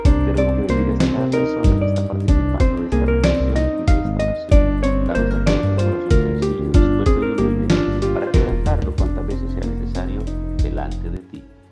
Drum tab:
HH |x-x-x-x-x-x-x-|x-x-x-x-x-x-x-|x-x-x-x-x-x-x-|x-x-x-x-x-x-x-|
SD |----o-o---o---|------o-o-----|------o-------|------o---o---|
T2 |--------------|--------------|--------------|------------o-|
FT |--------------|--------------|--------------|-------------o|
BD |o---------o---|o-o-------o---|o---------o---|o-o-------o---|

HH |x-x-x-x-x-x-x-|
SD |--------------|
T2 |--------------|
FT |--------------|
BD |o---------o---|